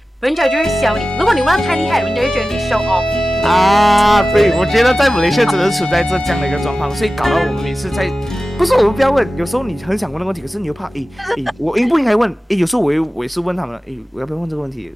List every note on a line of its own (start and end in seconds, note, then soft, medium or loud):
0.35 0.98 E5 medium
0.64 1.54 F#1 medium
0.64 0.95 F#2 medium
0.64 0.95 C#3 medium
0.64 0.96 F#3 medium
0.64 0.95 A3 medium
0.64 0.94 C#4 medium
0.64 0.93 G#4 medium
0.94 1.25 F#3 soft
0.94 1.26 A3 soft
0.94 1.26 C#4 soft
0.94 1.26 G#4 soft
0.94 1.29 F#5 medium
1.26 1.57 F#3 soft
1.26 1.57 A3 soft
1.26 1.56 C#4 medium
1.26 1.55 G#4 medium
1.26 1.60 G#5 medium
1.56 2.17 F#2 medium
1.56 1.90 F#2 soft
1.56 1.89 C#3 soft
1.56 1.86 F#3 medium
1.56 1.87 A3 soft
1.56 1.89 C#4 medium
1.56 1.88 G#4 medium
1.56 1.91 F#5 medium
1.88 2.19 F#3 soft
1.88 2.19 A3 soft
1.88 2.20 C#4 soft
1.88 2.17 G#4 soft
1.88 2.20 E5 medium
2.18 2.50 F#1 medium
2.18 2.48 F#3 soft
2.18 2.50 A3 soft
2.18 2.50 G#4 soft
2.18 2.49 D5 medium
2.49 3.40 E1 medium
2.49 2.81 E3 medium
2.49 2.81 B3 medium
2.49 2.80 E4 medium
2.49 2.78 G#4 medium
2.49 4.02 E5 medium
2.79 3.11 B3 soft
2.79 3.12 E4 soft
2.79 3.12 G#4 soft
3.11 3.43 E3 medium
3.11 3.43 B3 medium
3.11 3.42 E4 medium
3.11 3.41 G#4 medium
3.43 4.03 E2 medium
3.43 3.72 E3 soft
3.43 3.73 B3 medium
3.43 3.75 E4 medium
3.43 3.74 G#4 medium
3.73 4.05 E3 soft
3.73 4.06 B3 medium
3.73 4.06 E4 medium
3.73 4.05 G#4 medium
4.05 4.35 E1 medium
4.05 4.38 B3 soft
4.05 4.38 E4 soft
4.05 4.37 G#4 soft
4.05 4.71 E5 medium
4.37 5.26 D2 medium
4.37 4.68 D3 medium
4.37 4.69 F#3 medium
4.37 4.69 A3 medium
4.37 4.69 D4 medium
4.37 4.66 A4 medium
4.68 4.98 A3 soft
4.68 4.99 D4 soft
4.68 4.99 A4 soft
4.68 5.02 F#5 medium
4.99 5.30 F#3 medium
4.99 5.30 A3 medium
4.99 5.30 D4 medium
4.99 5.29 A4 medium
4.99 5.34 G#5 medium
5.31 5.91 D3 medium
5.31 5.63 D3 medium
5.31 5.60 F#3 soft
5.31 5.62 A3 medium
5.31 5.62 D4 medium
5.31 5.62 A4 medium
5.31 7.25 F#5 medium
5.61 5.93 F#3 soft
5.61 5.94 A3 soft
5.61 5.94 D4 medium
5.61 5.92 A4 soft
5.93 6.24 D2 medium
5.93 6.27 A3 soft
5.93 6.26 D4 soft
5.93 6.26 A4 soft
6.26 7.20 C#2 medium
6.26 6.58 C#3 medium
6.26 6.58 F#3 medium
6.26 6.59 C#4 medium
6.26 6.58 F#4 medium
6.26 6.56 G#4 medium
6.58 6.91 C#4 soft
6.58 6.91 F#4 soft
6.58 6.90 G#4 soft
6.90 7.24 F#3 medium
6.90 7.24 C#4 medium
6.90 7.24 F#4 medium
6.90 7.23 G#4 medium
7.24 7.88 C#2 medium
7.24 7.59 C#3 soft
7.24 7.56 G#3 medium
7.24 7.58 C#4 medium
7.24 7.58 F4 medium
7.24 7.57 G#4 medium
7.57 7.92 G#3 medium
7.57 7.92 C#4 medium
7.57 7.93 F4 medium
7.57 7.91 G#4 medium
7.91 8.24 C#2 medium
7.91 8.28 C#4 soft
7.91 8.27 F4 soft
7.91 8.26 G#4 soft
8.22 11.88 F#2 medium
8.26 11.88 F#1 medium
8.26 11.92 C#3 medium
8.26 11.96 F#3 medium
8.34 11.99 A3 medium
8.34 12.02 F#4 medium
8.40 12.05 G#4 medium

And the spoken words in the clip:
人家就会笑你；如果你问到太厉害，人家就觉得你 show off。啊，对，我觉得在马来西亚真的处在这这样的一个状况，所以搞到我们每次在，不是我们不要问，有时候你很想问的问题，可是你又怕，诶诶，我应不应该问？诶，有时候我也我也是问他们，诶，我要不要问这个问题？